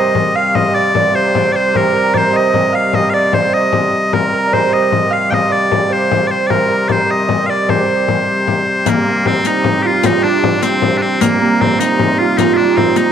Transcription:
Already playing: hurdy-gurdy C3 G3, harp A#4 C5 D#5, bagpipes D#5
0.15 frame drum
0.35 harp F5, bagpipes F5
0.55 bagpipes D#5, harp D#5, frame drum
0.75 bagpipes D5, harp D5, frame drum
0.95 harp D5, frame drum
1.15 harp C5, bagpipes C5, frame drum
1.35 harp D5, frame drum
1.52 harp C5, bagpipes C5 D5
1.74 harp A#4, bagpipes A#4, frame drum
1.93 harp A#4, frame drum
2.14 harp C5, bagpipes C5 D5, frame drum
2.33 harp D#5, bagpipes D#5, frame drum
2.53 harp D#5, frame drum
2.72 harp F5, bagpipes F5
2.93 harp D#5, bagpipes D#5, frame drum
3.10 harp D5, bagpipes F5
3.14 bagpipes D5
3.33 harp C5, bagpipes C5, frame drum
3.54 bagpipes D#5, harp D#5
3.73 frame drum
3.93 frame drum
4.12 hurdy-gurdy C3 G3, harp A#4, bagpipes A#4, frame drum
4.33 harp A#4, frame drum
4.47 harp D5
4.53 harp C5, bagpipes C5, frame drum
4.73 harp D#5, bagpipes D#5, frame drum
4.92 frame drum
5.10 harp F5, bagpipes F5
5.30 harp D#5, bagpipes G5, frame drum
5.34 bagpipes D#5
5.50 harp D5, bagpipes D5, frame drum
5.72 frame drum
5.90 harp C5, bagpipes C5, frame drum
6.11 frame drum
6.27 harp C5, bagpipes C5 D5
6.47 harp A#4, bagpipes A#4 D5, frame drum
6.70 harp A#4, frame drum
6.88 bagpipes C5 D5, frame drum
7.10 harp D#5, bagpipes D#5, frame drum
7.29 harp D#5, frame drum
7.46 harp D5, bagpipes D5 F5
7.68 harp C5, bagpipes C5, frame drum
8.08 frame drum
8.48 frame drum
8.85 hurdy-gurdy C3 G3, harp A#3, bagpipes A#3, riq, frame drum
9.06 harp A#3, frame drum
9.26 harp C4, bagpipes C4, frame drum
9.45 bagpipes D#4, harp D#4, riq, frame drum
9.64 frame drum
9.82 harp F4, bagpipes F4 G4
10.03 harp D#4, bagpipes D#4, riq, frame drum
10.23 bagpipes D4, harp D4, frame drum
10.44 frame drum
10.62 harp C4, bagpipes C4, riq, frame drum
10.82 frame drum
10.98 bagpipes D4
11.02 bagpipes C4
11.21 harp A#3, bagpipes A#3, riq, frame drum
11.41 harp A#3, frame drum
11.61 bagpipes C4, harp C4, frame drum
11.79 bagpipes D#4, harp D#4, riq, frame drum
11.99 frame drum
12.18 bagpipes F4, harp F4
12.37 bagpipes D#4, harp D#4, riq, frame drum
12.54 bagpipes D4 F4, harp D#4
12.64 harp D#4
12.77 bagpipes C4, harp C4, frame drum
12.96 bagpipes D#4, harp D#4, riq

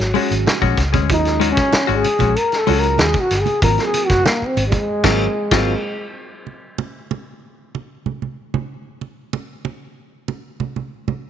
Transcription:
Already playing: trombone F#3
0.00 fingered electric bass G#1
0.14 upright piano F#3 G#3 C#4 F#4, clean electric guitar G#3 C#4 F#4, open hi-hat, muted conga
0.31 fingered electric bass G#1, closed hi-hat
0.46 snare, high conga
0.62 fingered electric bass A#1, clean electric guitar G#3 C#4 F#4, kick, closed hi-hat, high conga
0.77 fingered electric bass C#2, kick, snare, closed hi-hat
0.93 fingered electric bass D2, clean electric guitar G#3 C#4 G#4, kick, closed hi-hat, high conga
1.09 fingered electric bass D#2, upright piano F3 G#3 C#4 F4, trombone D#4, kick, closed hi-hat
1.16 upright piano F#3
1.25 snare, closed hi-hat
1.40 clean electric guitar G#3 C#4 F#4, closed hi-hat, muted conga
1.52 trombone C#4
1.57 kick, snare, closed hi-hat
1.73 muted fingered electric bass stroke, snare, high conga
1.87 fingered electric bass G#1, clean electric guitar G#3 C#4 F#4, closed hi-hat
1.95 trombone G#4
2.04 closed hi-hat, muted conga
2.19 fingered electric bass A#1, clean electric guitar G#3 C#4 F#4, kick, closed hi-hat, low conga
2.36 trombone A#4, closed hi-hat
2.52 snare, closed hi-hat
2.58 trombone A4
2.67 fingered electric bass C#2, upright piano F#3 G#3 C#4 F4, clean electric guitar G#3 C#4 F#4, open hi-hat, muted conga
2.79 trombone A#4
2.83 closed hi-hat
2.98 fingered electric bass D#2, trombone G#4, snare, high conga
3.14 kick, closed hi-hat, high conga
3.20 trombone F#4
3.30 fingered electric bass G1, snare, closed hi-hat
3.41 trombone G#4
3.46 closed hi-hat, high conga
3.62 fingered electric bass G#1, upright piano F#3 A#3 C4 F4, trombone A#4, kick, closed hi-hat
3.78 snare, closed hi-hat
3.84 trombone G#4
3.94 closed hi-hat, muted conga
4.06 fingered electric bass F#1, trombone F#4, kick, snare, closed hi-hat
4.26 trombone A#3, snare, high conga
4.42 muted fingered electric bass stroke
4.47 trombone C4
4.57 fingered electric bass G#1, closed hi-hat, muted conga
4.67 trombone G#3
4.72 kick, closed hi-hat, low conga
5.04 fingered electric bass G#1, upright piano F#3 A#3 C4 F4, clean electric guitar F#3 C4 F4, kick, snare, crash
5.51 fingered electric bass G#1, upright piano F#3 A#3 C4 F4, clean electric guitar F#3 C4 F4, kick, snare, crash
6.47 muted conga
6.78 high conga
7.11 muted conga
7.75 muted conga
8.06 high conga
8.22 high conga
8.54 high conga
9.01 muted conga
9.33 high conga
9.65 muted conga
10.28 muted conga
10.60 high conga
10.76 high conga
11.08 high conga

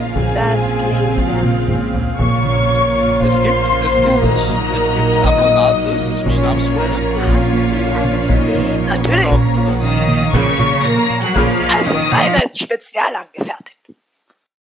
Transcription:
Already playing: double bass section A#1, cello section A#2, trombone section C#3 A#3, analog synth pad C#3 A#3 A#4 F5, viola section A#3 F4, violin section F5
0.03 french horn section F4, violin section F5
0.15 analog synth bass A#2, synth pluck F3, viola section C4, analog synth pad C4 G#4, trombone section C4, french horn section G#4, violin section G#5, taiko
0.41 analog synth bass A#2, synth pluck G#3
0.67 analog synth bass A#2
0.92 analog synth bass A#2
1.16 analog synth bass A#2, synth pluck F3, french horn section F4, violin section F5, taiko
1.43 analog synth bass A#3, synth pluck C4, taiko mid
1.68 analog synth bass A#2, synth pluck G#3, taiko low-mid
1.94 analog synth bass A#3, taiko low
2.18 double bass section A#1, analog synth bass A#2, cello section A#2, trombone section F3 A#3, analog synth pad A#3 A#4, viola section A#3 F4, synth pluck A#3, french horn section C#5, violin section F5 C#6, taiko
2.44 analog synth bass A#2, synth pluck C#4, taiko mid
2.70 analog synth bass A#2
2.95 analog synth bass A#2
3.21 analog synth bass A#2, synth pluck A#3, french horn section C5, violin section C6, taiko
3.46 analog synth bass A#3, synth pluck F4
3.72 analog synth bass A#2, synth pluck C#4
3.97 analog synth bass A#3, taiko mid
4.22 analog synth bass A#2, synth pluck D#3, analog synth pad F#3 D#5, trombone section F#3 D#4, viola section F#4, french horn section A#4, violin section D#5 A#5, taiko
4.48 analog synth bass A#2, synth pluck F#3, taiko mid
4.74 analog synth bass A#2
4.99 analog synth bass A#2
5.24 analog synth bass A#2, synth pluck D#3, french horn section D#5, violin section D#6, taiko
5.49 analog synth bass A#3, synth pluck A#3
5.74 analog synth bass A#2, synth pluck F#3, french horn section D#4, violin section D#5
6.01 analog synth bass A#3, taiko mid
6.25 double bass section A#1, analog synth bass A#2, cello section A#2, analog synth pad F3 C#5, trombone section F3 C#4, viola section A#3 F4, synth pluck A#3, french horn section C#4, violin section C#5, taiko
6.51 analog synth bass A#2, synth pluck C#4, taiko mid
6.77 analog synth bass A#2, french horn section A#4, violin section A#5
7.02 analog synth bass A#2
7.15 french horn section F#4, violin section F#5
7.27 analog synth bass A#2, synth pluck A#3, french horn section F4, violin section F5, taiko
7.53 analog synth bass A#3, synth pluck F4
7.78 analog synth bass A#2, synth pluck C#4
8.04 analog synth bass A#3, taiko mid
8.29 analog synth bass A#2, analog synth pad A#3 A#4, synth pluck A#3, french horn section D#4, violin section D#5, taiko
8.55 analog synth bass A#2, synth pluck C#4, taiko mid
8.80 analog synth bass A#2, french horn section C#4, violin section C#5
9.07 analog synth bass A#2
9.31 analog synth bass A#2, synth pluck A#3, violin section A#5, taiko
9.57 analog synth bass A#3, synth pluck F4
9.71 violin section F#5
9.82 analog synth bass A#2, cello section D#3, synth pluck C#4, french horn section D#4, violin section D#5 F5 D#6
10.08 analog synth bass A#3, taiko mid
10.33 double bass section A#1, analog synth bass A#2, cello section C#3, viola section C#3 A#3, trombone section F3 A#3, analog synth pad F3 A#3 A#4 C#5, synth pluck A#3, french horn section C#4, violin section C#5 C#6, taiko
10.59 double bass section A#1, analog synth bass A#2, viola section A#3 F4, synth pluck C#4, taiko mid
10.84 analog synth bass A#2, cello section A#3, french horn section A#4, violin section A#5 A#6
11.10 analog synth bass A#2
11.23 cello section F#3, french horn section F#4, violin section F#5 F#6
11.35 double bass section A#1, analog synth bass A#2, viola section C#3 A#3, cello section F3, trombone section F3 A#3, synth pluck A#3, french horn section F4, violin section F5 F6, taiko
11.61 double bass section A#1, viola section A#3 F4, analog synth bass A#3, synth pluck F4
11.85 double bass section A#1, analog synth bass A#2, cello section D#3, viola section F3 C#4, synth pluck C#4, french horn section D#4, violin section D#5 D#6
12.12 analog synth bass A#3, taiko mid
12.24 cello section F3, french horn section F4, violin section F5 F6
12.36 double bass section A#1, analog synth bass A#2, viola section D#3 F#3, trombone section D#3 A#3, cello section F#3, analog synth pad F#3 D#5, french horn section F#4, violin section F#6, taiko

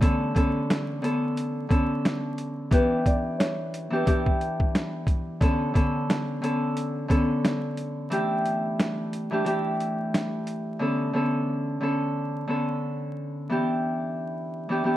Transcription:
Already playing: harp A3 G4
0.01 harp D3 B3 C#4 A4, kick, closed hi-hat
0.35 harp D3 B3 C#4 A4, kick, closed hi-hat
0.70 snare, closed hi-hat
1.02 harp D3 B3 C#4 A4, closed hi-hat
1.37 closed hi-hat
1.69 harp D3 B3 C#4 A4, kick, closed hi-hat
2.05 snare, closed hi-hat
2.38 closed hi-hat
2.71 harp E3 B3 D4 G4, upright piano B4, kick, closed hi-hat
3.06 upright piano D5, kick, closed hi-hat
3.39 upright piano C#5, snare, closed hi-hat
3.74 closed hi-hat
3.90 harp E3 B3 D4 G4, upright piano B4
4.05 harp E3 B3 D4 G4, kick, closed hi-hat
4.26 kick
4.41 closed hi-hat
4.60 kick
4.75 snare, closed hi-hat
5.07 kick, closed hi-hat
5.40 harp D3 B3 C#4 A4, kick, closed hi-hat
5.74 harp D3 B3 C#4 A4, kick, closed hi-hat
6.10 snare, closed hi-hat
6.42 harp D3 B3 C#4 A4, closed hi-hat
6.77 closed hi-hat
7.08 harp D3 B3 C#4 A4, kick, closed hi-hat
7.45 snare, closed hi-hat
7.77 closed hi-hat
8.10 harp E3 A3 D4 G4, closed hi-hat
8.46 closed hi-hat
8.80 snare, closed hi-hat
9.13 closed hi-hat
9.31 harp E3 A3 D4 G4
9.44 harp E3 A3 D4 G4, closed hi-hat
9.80 closed hi-hat
10.14 snare, closed hi-hat
10.47 closed hi-hat
10.79 harp D3 B3 C#4 A4
11.13 harp D3 B3 C#4 A4
11.80 harp D3 B3 C#4 A4
12.48 harp D3 B3 C#4 A4
13.49 harp E3 B3 D4 G4
14.69 harp E3 B3 D4 G4
14.84 harp E3 B3 D4 G4

